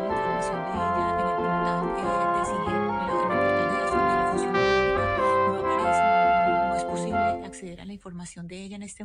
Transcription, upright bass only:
0, 0, Header, 1, 2, 480
1, 0, Start_track
1, 0, Key_signature, -1, "major"
1, 0, Tempo, 424328
1, 822, Time_signature, 6, 3, 24, 8
1, 9077, End_track
2, 0, Start_track
2, 0, Title_t, "Upright bass"
2, 0, Program_c, 0, 32
2, 109, Note_on_c, 0, 48, 87
2, 573, Note_off_c, 0, 48, 0
2, 832, Note_on_c, 0, 41, 97
2, 1302, Note_off_c, 0, 41, 0
2, 1567, Note_on_c, 0, 53, 87
2, 2039, Note_off_c, 0, 53, 0
2, 2294, Note_on_c, 0, 49, 98
2, 2606, Note_off_c, 0, 49, 0
2, 2761, Note_on_c, 0, 44, 82
2, 2919, Note_off_c, 0, 44, 0
2, 3006, Note_on_c, 0, 44, 102
2, 3317, Note_off_c, 0, 44, 0
2, 3466, Note_on_c, 0, 49, 88
2, 3706, Note_off_c, 0, 49, 0
2, 3706, Note_on_c, 0, 43, 101
2, 4018, Note_off_c, 0, 43, 0
2, 4165, Note_on_c, 0, 38, 83
2, 4327, Note_off_c, 0, 38, 0
2, 4408, Note_on_c, 0, 38, 96
2, 4720, Note_off_c, 0, 38, 0
2, 4876, Note_on_c, 0, 55, 90
2, 5135, Note_on_c, 0, 36, 110
2, 5152, Note_off_c, 0, 55, 0
2, 5441, Note_off_c, 0, 36, 0
2, 5610, Note_on_c, 0, 43, 106
2, 5763, Note_off_c, 0, 43, 0
2, 5851, Note_on_c, 0, 43, 90
2, 6160, Note_off_c, 0, 43, 0
2, 6326, Note_on_c, 0, 40, 97
2, 6564, Note_off_c, 0, 40, 0
2, 6564, Note_on_c, 0, 41, 110
2, 6881, Note_off_c, 0, 41, 0
2, 7069, Note_on_c, 0, 36, 83
2, 7222, Note_off_c, 0, 36, 0
2, 7286, Note_on_c, 0, 36, 89
2, 7607, Note_off_c, 0, 36, 0
2, 7786, Note_on_c, 0, 53, 81
2, 7944, Note_off_c, 0, 53, 0
2, 8030, Note_on_c, 0, 29, 86
2, 8257, Note_off_c, 0, 29, 0
2, 9077, End_track
0, 0, End_of_file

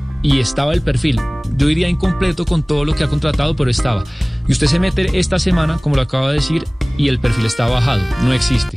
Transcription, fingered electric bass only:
0, 0, Header, 1, 2, 480
1, 0, Start_track
1, 0, Key_signature, -2, "major"
1, 0, Tempo, 867052
1, 411, Time_signature, 4, 2, 24, 8
1, 4812, End_track
2, 0, Start_track
2, 0, Title_t, "Fingered electric bass"
2, 0, Program_c, 0, 33
2, 0, Note_on_c, 0, 36, 78
2, 151, Note_off_c, 0, 36, 0
2, 412, Note_on_c, 0, 34, 96
2, 775, Note_off_c, 0, 34, 0
2, 801, Note_on_c, 0, 33, 88
2, 885, Note_off_c, 0, 33, 0
2, 894, Note_on_c, 0, 36, 86
2, 1112, Note_off_c, 0, 36, 0
2, 1132, Note_on_c, 0, 34, 103
2, 1265, Note_off_c, 0, 34, 0
2, 1613, Note_on_c, 0, 36, 90
2, 1832, Note_off_c, 0, 36, 0
2, 1854, Note_on_c, 0, 33, 78
2, 2311, Note_off_c, 0, 33, 0
2, 2335, Note_on_c, 0, 34, 93
2, 2697, Note_off_c, 0, 34, 0
2, 2725, Note_on_c, 0, 36, 82
2, 2808, Note_off_c, 0, 36, 0
2, 2817, Note_on_c, 0, 38, 102
2, 3034, Note_off_c, 0, 38, 0
2, 3055, Note_on_c, 0, 36, 91
2, 3187, Note_off_c, 0, 36, 0
2, 3776, Note_on_c, 0, 36, 80
2, 3993, Note_off_c, 0, 36, 0
2, 4255, Note_on_c, 0, 34, 101
2, 4617, Note_off_c, 0, 34, 0
2, 4643, Note_on_c, 0, 33, 90
2, 4726, Note_off_c, 0, 33, 0
2, 4733, Note_on_c, 0, 36, 95
2, 4812, Note_off_c, 0, 36, 0
2, 4812, End_track
0, 0, End_of_file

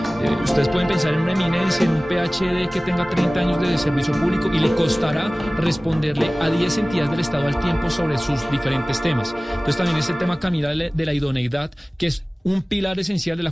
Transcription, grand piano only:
0, 0, Header, 1, 2, 480
1, 0, Start_track
1, 0, Key_signature, -2, "major"
1, 0, Tempo, 873362
1, 265, Time_signature, 6, 3, 24, 8
1, 746, Tempo, 906344
1, 1706, Tempo, 983607
1, 2666, Tempo, 1071429
1, 3146, Tempo, 1107011
1, 5420, End_track
2, 0, Start_track
2, 0, Title_t, "Grand piano"
2, 0, Program_c, 0, 0
2, 0, Control_c, 0, 64, 127
2, 0, Note_on_c, 0, 62, 80
2, 0, Note_on_c, 0, 65, 77
2, 0, Note_on_c, 0, 70, 70
2, 0, Note_on_c, 0, 74, 88
2, 0, Note_on_c, 0, 81, 71
2, 204, Note_off_c, 0, 62, 0
2, 204, Note_off_c, 0, 65, 0
2, 206, Note_off_c, 0, 81, 0
2, 207, Note_off_c, 0, 70, 0
2, 207, Note_off_c, 0, 74, 0
2, 260, Note_on_c, 0, 60, 65
2, 264, Note_on_c, 0, 65, 58
2, 269, Note_on_c, 0, 68, 45
2, 271, Note_on_c, 0, 77, 76
2, 273, Control_c, 0, 64, 0
2, 303, Note_off_c, 0, 68, 0
2, 306, Note_on_c, 0, 69, 58
2, 365, Control_c, 0, 64, 127
2, 919, Note_off_c, 0, 60, 0
2, 921, Note_off_c, 0, 65, 0
2, 925, Note_off_c, 0, 77, 0
2, 942, Note_off_c, 0, 69, 0
2, 982, Note_on_c, 0, 60, 57
2, 985, Note_on_c, 0, 69, 55
2, 986, Note_on_c, 0, 65, 52
2, 990, Note_on_c, 0, 79, 65
2, 1644, Note_off_c, 0, 60, 0
2, 1646, Note_off_c, 0, 69, 0
2, 1647, Note_off_c, 0, 65, 0
2, 1648, Note_off_c, 0, 79, 0
2, 1707, Note_on_c, 0, 65, 60
2, 1709, Note_on_c, 0, 58, 66
2, 1711, Note_on_c, 0, 50, 59
2, 1711, Note_on_c, 0, 69, 65
2, 1712, Control_c, 0, 64, 0
2, 1713, Note_on_c, 0, 72, 56
2, 1742, Note_on_c, 0, 74, 77
2, 1744, Note_off_c, 0, 72, 0
2, 1803, Control_c, 0, 64, 127
2, 2355, Note_off_c, 0, 65, 0
2, 2356, Note_off_c, 0, 58, 0
2, 2357, Note_off_c, 0, 69, 0
2, 2373, Note_off_c, 0, 74, 0
2, 2399, Note_off_c, 0, 50, 0
2, 2417, Note_on_c, 0, 58, 65
2, 2420, Note_on_c, 0, 65, 61
2, 2421, Note_on_c, 0, 71, 57
2, 2422, Note_on_c, 0, 69, 60
2, 2453, Note_on_c, 0, 72, 70
2, 2455, Note_off_c, 0, 71, 0
2, 3084, Note_off_c, 0, 58, 0
2, 3085, Note_off_c, 0, 65, 0
2, 3086, Note_off_c, 0, 69, 0
2, 3101, Note_off_c, 0, 72, 0
2, 3130, Note_on_c, 0, 58, 61
2, 3138, Note_on_c, 0, 65, 59
2, 3142, Note_on_c, 0, 34, 59
2, 3143, Note_on_c, 0, 69, 55
2, 3151, Control_c, 0, 64, 0
2, 3152, Note_on_c, 0, 74, 69
2, 3223, Control_c, 0, 64, 127
2, 5133, Note_off_c, 0, 58, 0
2, 5142, Note_off_c, 0, 65, 0
2, 5145, Note_off_c, 0, 34, 0
2, 5146, Note_off_c, 0, 69, 0
2, 5155, Note_off_c, 0, 74, 0
2, 5420, End_track
0, 0, End_of_file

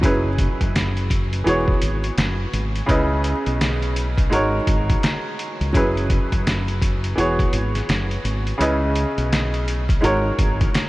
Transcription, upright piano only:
0, 0, Header, 1, 2, 480
1, 0, Start_track
1, 0, Tempo, 714286
1, 21, Time_signature, 4, 2, 24, 8
1, 7312, End_track
2, 0, Start_track
2, 0, Title_t, "Upright piano"
2, 0, Program_c, 0, 0
2, 0, Control_c, 0, 64, 127
2, 8, Note_on_c, 0, 54, 78
2, 15, Note_on_c, 0, 61, 80
2, 21, Note_on_c, 0, 64, 78
2, 28, Note_on_c, 0, 68, 81
2, 30, Control_c, 0, 64, 0
2, 35, Note_on_c, 0, 71, 91
2, 149, Control_c, 0, 64, 127
2, 678, Note_off_c, 0, 54, 0
2, 682, Note_off_c, 0, 61, 0
2, 685, Note_off_c, 0, 64, 0
2, 688, Note_off_c, 0, 68, 0
2, 692, Note_off_c, 0, 71, 0
2, 968, Note_on_c, 0, 52, 84
2, 975, Note_on_c, 0, 59, 77
2, 982, Note_on_c, 0, 66, 76
2, 988, Control_c, 0, 64, 0
2, 989, Note_on_c, 0, 68, 78
2, 996, Note_on_c, 0, 73, 94
2, 1097, Control_c, 0, 64, 127
2, 1638, Note_off_c, 0, 52, 0
2, 1642, Note_off_c, 0, 59, 0
2, 1645, Note_off_c, 0, 66, 0
2, 1649, Note_off_c, 0, 68, 0
2, 1652, Note_off_c, 0, 73, 0
2, 1924, Note_on_c, 0, 49, 85
2, 1931, Note_on_c, 0, 61, 77
2, 1937, Note_on_c, 0, 64, 72
2, 1944, Note_on_c, 0, 71, 79
2, 1949, Control_c, 0, 64, 0
2, 1951, Note_on_c, 0, 75, 90
2, 2086, Control_c, 0, 64, 127
2, 2596, Note_off_c, 0, 49, 0
2, 2600, Note_off_c, 0, 61, 0
2, 2603, Note_off_c, 0, 64, 0
2, 2606, Note_off_c, 0, 71, 0
2, 2610, Note_off_c, 0, 75, 0
2, 2888, Note_on_c, 0, 56, 83
2, 2895, Note_on_c, 0, 63, 83
2, 2902, Note_on_c, 0, 66, 80
2, 2908, Control_c, 0, 64, 0
2, 2908, Note_on_c, 0, 70, 74
2, 2915, Note_on_c, 0, 73, 96
2, 3025, Control_c, 0, 64, 127
2, 3558, Note_off_c, 0, 56, 0
2, 3562, Note_off_c, 0, 63, 0
2, 3565, Note_off_c, 0, 66, 0
2, 3568, Note_off_c, 0, 70, 0
2, 3572, Note_off_c, 0, 73, 0
2, 3847, Note_on_c, 0, 54, 82
2, 3855, Note_on_c, 0, 61, 78
2, 3861, Note_on_c, 0, 64, 77
2, 3868, Note_on_c, 0, 68, 82
2, 3869, Control_c, 0, 64, 0
2, 3875, Note_on_c, 0, 71, 97
2, 3991, Control_c, 0, 64, 127
2, 4518, Note_off_c, 0, 54, 0
2, 4522, Note_off_c, 0, 61, 0
2, 4525, Note_off_c, 0, 64, 0
2, 4528, Note_off_c, 0, 68, 0
2, 4532, Note_off_c, 0, 71, 0
2, 4808, Note_on_c, 0, 52, 85
2, 4815, Note_on_c, 0, 59, 73
2, 4822, Note_on_c, 0, 66, 77
2, 4828, Control_c, 0, 64, 0
2, 4829, Note_on_c, 0, 68, 76
2, 4835, Note_on_c, 0, 73, 93
2, 4933, Control_c, 0, 64, 127
2, 5478, Note_off_c, 0, 52, 0
2, 5482, Note_off_c, 0, 59, 0
2, 5485, Note_off_c, 0, 66, 0
2, 5488, Note_off_c, 0, 68, 0
2, 5492, Note_off_c, 0, 73, 0
2, 5764, Note_on_c, 0, 49, 88
2, 5771, Note_on_c, 0, 61, 78
2, 5777, Note_on_c, 0, 64, 71
2, 5784, Note_on_c, 0, 71, 80
2, 5789, Control_c, 0, 64, 0
2, 5791, Note_on_c, 0, 75, 87
2, 5920, Control_c, 0, 64, 127
2, 6436, Note_off_c, 0, 49, 0
2, 6439, Note_off_c, 0, 61, 0
2, 6443, Note_off_c, 0, 64, 0
2, 6446, Note_off_c, 0, 71, 0
2, 6449, Note_off_c, 0, 75, 0
2, 6726, Note_on_c, 0, 56, 84
2, 6732, Note_on_c, 0, 63, 83
2, 6739, Note_on_c, 0, 66, 79
2, 6746, Note_on_c, 0, 70, 76
2, 6750, Control_c, 0, 64, 0
2, 6753, Note_on_c, 0, 73, 94
2, 6851, Control_c, 0, 64, 127
2, 7312, Note_off_c, 0, 56, 0
2, 7312, Note_off_c, 0, 63, 0
2, 7312, Note_off_c, 0, 66, 0
2, 7312, Note_off_c, 0, 70, 0
2, 7312, Note_off_c, 0, 73, 0
2, 7312, End_track
0, 0, End_of_file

